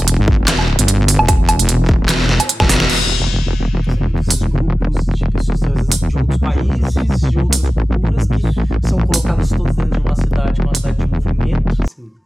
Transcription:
0.00 E1
0.08 closed hi-hat
0.18 G1
0.28 kick
0.39 E1
0.48 snare, clap, closed hi-hat
0.59 low woodblock
0.79 G1, closed hi-hat
0.88 closed hi-hat
1.08 open hi-hat
1.19 E1, low woodblock
1.28 kick, closed hi-hat, low woodblock
1.49 closed hi-hat, low woodblock
1.59 closed hi-hat
1.69 closed hi-hat
1.89 kick
2.00 E1
2.09 snare, clap, closed hi-hat
2.29 snare
2.40 closed hi-hat, low woodblock
2.49 closed hi-hat
2.60 E1, kick, snare, low woodblock
2.69 snare, open hi-hat
2.80 snare
2.90 E1, crash
4.31 open hi-hat
5.92 open hi-hat
6.12 C2
7.53 open hi-hat
7.73 A1
9.14 open hi-hat
9.34 E1
10.75 open hi-hat

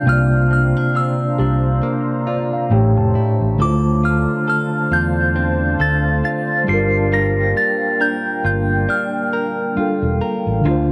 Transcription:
Already playing: A3 C4 D4 F5
0.03 C2 C3 A#3 C5 A#5
0.07 C3 F4 F6
0.12 D5
0.51 C4 F6
0.77 D4
0.95 F4 E6
1.38 C2 D4 G4
1.83 A#3
2.27 F4 D5
2.53 F5
2.69 A1 A2 A3 G4 G5 A5
2.74 C#5
2.97 F1 A5
3.15 E4
3.41 A1
3.55 D3 A3 D4 C5
3.59 D2 D3 F4 A4 F5 D6
3.65 C5
4.03 F4 F6
4.48 A4 F6
4.92 E2 F4 G6
5.36 C4
5.80 D2 A4 A6
6.24 F4 A6
6.64 G3 D4
6.68 G1 G3 A#3 D4 F4 G5 C7
6.73 A#4
7.12 G3 A#4 A#6
7.57 F4 A6
8.01 D4 A#4 G6
8.44 G1 F4 F5 G6
8.89 D4 F6
9.33 A#4
9.76 G3 D4 F4, muted fingered electric bass stroke
9.80 A4
10.03 E1
10.22 A#4
10.47 A1
10.61 D3 D4
10.66 D2 F4
10.71 C5

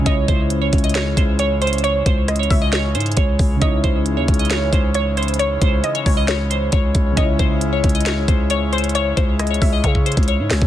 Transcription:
Already playing: C#3 E3 G#3
0.01 C#3 C#4
0.06 C#2 C#4 C#5 D#5, kick, closed hi-hat
0.11 E4
0.28 C#2 C5, kick, closed hi-hat
0.50 closed hi-hat
0.62 C#5
0.73 C#2, kick, closed hi-hat
0.78 closed hi-hat
0.84 D#5, closed hi-hat
0.89 closed hi-hat
0.95 C#5, snare, closed hi-hat
1.17 C#2 C5, kick, closed hi-hat
1.39 C#5, closed hi-hat
1.62 C5, closed hi-hat
1.67 closed hi-hat
1.73 closed hi-hat
1.78 closed hi-hat
1.84 C#5, closed hi-hat
2.06 C#2 C5, kick, closed hi-hat
2.28 D#5, cross-stick, closed hi-hat
2.36 C#5, closed hi-hat
2.43 closed hi-hat
2.50 C#2 E5, kick, open hi-hat
2.62 D#5
2.73 C#5, snare, closed hi-hat
2.95 G#2 C5, closed hi-hat
3.00 closed hi-hat
3.06 closed hi-hat
3.12 closed hi-hat
3.17 C#2 C#5, kick, closed hi-hat
3.39 C#2, kick, open hi-hat
3.56 C#3 C#4
3.62 C#2 E3 G#3 D#4 C#5 D#5, kick, closed hi-hat
3.67 E4
3.84 C#2 C5, kick, closed hi-hat
4.06 closed hi-hat
4.17 D#2 C#5
4.28 C#2, kick, closed hi-hat
4.34 closed hi-hat
4.39 D#5, closed hi-hat
4.45 closed hi-hat
4.50 C#5, snare, closed hi-hat
4.73 C#2 C5, kick, closed hi-hat
4.94 C#5, closed hi-hat
5.17 C5, closed hi-hat
5.23 closed hi-hat
5.28 closed hi-hat
5.34 closed hi-hat
5.39 C#5, closed hi-hat
5.62 C#2 C5, kick, closed hi-hat
5.84 D#5, closed hi-hat
5.95 C#5, closed hi-hat
6.06 C#2 C#5, kick, open hi-hat
6.17 D#5
6.28 C#5, snare, closed hi-hat
6.50 C5, closed hi-hat
6.72 C#2 C#5, kick, closed hi-hat
6.95 C#2, kick, closed hi-hat
7.12 C#3 C#4
7.17 C#2 C#3 E4 C#5 D#5, kick, closed hi-hat
7.23 E4
7.39 C#2 C5, kick, closed hi-hat
7.61 closed hi-hat
7.73 C#5
7.84 C#2, kick, closed hi-hat
7.89 closed hi-hat
7.95 D#5, closed hi-hat
8.00 closed hi-hat
8.06 C#5, snare, closed hi-hat
8.28 C#2 C5, kick, closed hi-hat
8.50 C#5, closed hi-hat
8.73 C5, closed hi-hat
8.78 closed hi-hat
8.84 closed hi-hat
8.89 closed hi-hat
8.95 C#5, closed hi-hat
9.17 C#2 C5, kick, closed hi-hat
9.39 D#5, cross-stick, closed hi-hat
9.47 C#5, closed hi-hat
9.54 closed hi-hat
9.62 C#2 E5, kick, open hi-hat
9.73 D#5
9.84 C#3 C#5, kick, closed hi-hat
9.95 kick
10.06 C5, closed hi-hat
10.12 closed hi-hat
10.17 C#2, kick, closed hi-hat
10.23 closed hi-hat
10.28 C#5, closed hi-hat
10.39 G#2
10.50 C#2, snare, open hi-hat
10.62 C#2, kick

